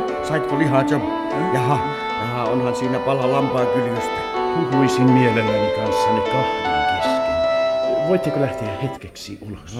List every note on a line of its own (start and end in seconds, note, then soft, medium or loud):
0.00 0.48 A3 soft
0.00 0.16 C4 soft
0.00 0.11 F#4 medium
0.00 1.70 F#4 soft
0.08 2.43 D3 medium
0.12 0.54 F#4 medium
0.49 1.28 A3 soft
0.49 0.95 D4 medium
0.91 2.09 B3 soft
0.91 1.34 E4 medium
1.30 2.52 A3 soft
1.30 1.69 F#4 medium
1.70 2.53 F#4 soft
1.70 2.41 A4 medium
2.10 3.21 B3 soft
2.45 4.72 C3 medium
2.45 3.24 B4 medium
2.84 3.56 G3 soft
3.22 4.35 B3 soft
3.22 3.32 C5 medium
3.31 3.43 B4 medium
3.41 3.51 A4 medium
3.50 3.57 B4 medium
3.57 4.79 G3 medium
3.57 3.89 B4 medium
3.89 3.98 B4 medium
3.96 5.50 E4 medium
3.96 4.35 A4 medium
4.34 4.81 B3 soft
4.34 4.71 F#4 medium
4.71 7.03 D3 medium
4.71 5.03 F#4 medium
5.01 5.10 B4 medium
5.08 5.85 A3 medium
5.08 5.50 A4 medium
5.47 6.63 D4 medium
5.47 5.77 C5 medium
5.77 5.86 C5 medium
5.84 7.11 A3 medium
5.84 6.27 B4 medium
6.25 8.65 E4 medium
6.25 6.66 A4 medium
6.65 7.11 D4 medium
6.65 7.00 F#5 medium
7.01 8.98 C3 medium
7.01 8.57 E5 medium
7.44 8.23 G3 soft
7.83 8.98 C4 soft
8.24 8.98 G3 medium
8.65 8.98 E4 soft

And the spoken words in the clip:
Saitko lihaa job? Jaha, jaha, onhan siinä pala lampaan kyljystä. Puhuisin mielelläni kanssanne kahden kesken. Voitteko lähteä hetkeksi ulos?